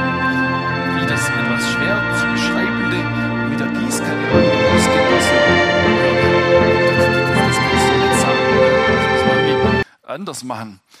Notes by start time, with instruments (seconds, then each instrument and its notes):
Already playing: double bass section F1, cello section F2, harp F2 C3 C4, viola section C4, violin section F4 A5, oboe C5
0.03 harp F4
0.31 harp C3
0.57 harp C4
0.71 oboe A4
0.82 harp C3
1.09 double bass section A#1, cello section A#2, harp A#2, viola section D4, oboe A#4
1.36 harp F3
1.63 harp F4
1.90 harp F3
2.44 harp F3
2.71 harp A#2
2.98 harp D4
3.25 harp F4
3.52 harp F3
3.91 flute G4, violin section A#4
4.05 harp F3
4.31 double bass section F1, harp F2, cello section F2, viola section F3 A3, french horn section C4 F4, clarinet F4, flute A4, violin section C5 A5, oboe A5, tam-tam
4.70 double bass section F1, cello section F2, viola section F3 A3, harp C4, violin section G5
5.08 double bass section F1, cello section F2, viola section F3 C4, flute A#4, violin section D5 F5
5.46 double bass section F1, cello section F2, viola section F3 C4
5.84 double bass section F1, cello section F2, harp C3, viola section F3 A3, flute A4, violin section C5 A5
6.21 double bass section F1, cello section F2, viola section F3 A3, harp C4
6.59 double bass section F1, cello section F2, viola section F3 A3, violin section A5
6.96 double bass section F1, cello section F2, viola section F3 A3, flute F4, violin section A4
7.33 double bass section E1, cello section E2, harp E2, viola section G3 A3, flute E4, french horn section G4, clarinet G4, violin section G4 C6
7.72 double bass section E1, cello section E2, viola section G3 A3, harp C4, violin section A#5
8.11 double bass section E1, cello section E2, viola section G3 A3, flute A4, violin section C5 A5
8.49 double bass section E1, cello section E2, viola section G3 A3, violin section G5
8.87 double bass section E1, cello section E2, viola section G3 A3, harp G3
9.25 double bass section E1, cello section E2, viola section G3 A3, harp C4
9.63 double bass section E1, cello section E2, viola section G3 A3, violin section A5